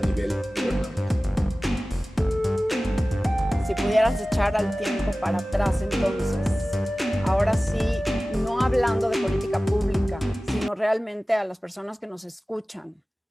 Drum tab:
HH |xxxxxxxxxxxxxxox|xxxxxxxxxxxxxxox|xxxxxxxxxxxxxxox|xxxxxxxxxxxxxxox|
CP |----x-------x---|----x-------x---|----x-------x---|----x-------x---|
SD |----o-------o---|----o-------o---|----o-------o---|----o-------o---|
BD |o-------o-o-----|o-----o-o-o-----|o---------o-----|o-----o-o-o-----|

HH |xxxxxxxxxxxxxxox|
CP |----x-----------|
SD |----o-------o-oo|
BD |o-------o-o-----|